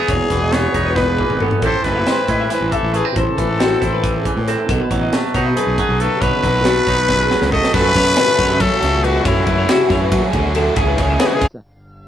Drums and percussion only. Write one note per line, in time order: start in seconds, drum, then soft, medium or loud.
0.08 kick medium
0.08 closed hi-hat medium
0.30 kick medium
0.30 snare soft
0.30 closed hi-hat medium
0.52 snare medium
0.52 closed hi-hat medium
0.74 kick medium
0.74 closed hi-hat medium
0.96 kick medium
0.96 snare medium
1.18 kick medium
1.30 mid tom medium
1.40 floor tom medium
1.51 floor tom medium
1.62 kick medium
1.62 closed hi-hat medium
1.84 kick medium
1.84 snare soft
1.84 closed hi-hat medium
2.06 snare medium
2.06 closed hi-hat medium
2.28 kick medium
2.28 closed hi-hat medium
2.50 snare soft
2.50 closed hi-hat medium
2.72 kick medium
2.72 closed hi-hat medium
2.94 closed hi-hat medium
3.16 kick loud
3.16 closed hi-hat medium
3.38 kick medium
3.38 closed hi-hat medium
3.60 snare loud
3.60 closed hi-hat medium
3.82 kick medium
3.82 closed hi-hat medium
4.04 kick loud
4.04 closed hi-hat medium
4.25 kick medium
4.25 closed hi-hat medium
4.48 snare soft
4.48 closed hi-hat medium
4.69 kick loud
4.69 closed hi-hat medium
4.91 kick medium
4.91 closed hi-hat medium
5.13 snare loud
5.13 closed hi-hat medium
5.34 kick medium
5.34 closed hi-hat medium
5.57 closed hi-hat medium
5.78 kick medium
5.78 closed hi-hat medium
6.00 closed hi-hat medium
6.22 kick loud
6.22 closed hi-hat medium
6.43 kick medium
6.43 snare soft
6.43 closed hi-hat medium
6.65 snare loud
6.65 closed hi-hat medium
6.87 kick medium
6.87 closed hi-hat medium
7.09 kick loud
7.09 snare medium
7.31 snare medium
7.42 snare medium
7.52 kick medium
7.64 snare medium
7.74 kick loud
7.74 crash loud
7.95 kick medium
7.95 ride medium
8.17 snare loud
8.17 ride loud
8.39 kick medium
8.39 ride medium
8.60 kick loud
8.60 ride loud
8.83 snare soft
8.83 ride medium
9.04 ride medium
9.25 kick loud
9.25 ride loud
9.47 kick medium
9.47 ride medium
9.69 snare loud
9.69 ride loud
9.90 kick medium
9.90 snare soft
9.90 ride medium
10.12 kick loud
10.12 ride loud
10.33 kick medium
10.33 ride medium
10.55 ride medium
10.76 kick loud
10.76 ride loud
10.98 kick medium
10.98 snare soft
10.98 ride medium
11.20 snare loud
11.20 ride loud
11.42 kick medium
11.42 snare soft
11.42 ride medium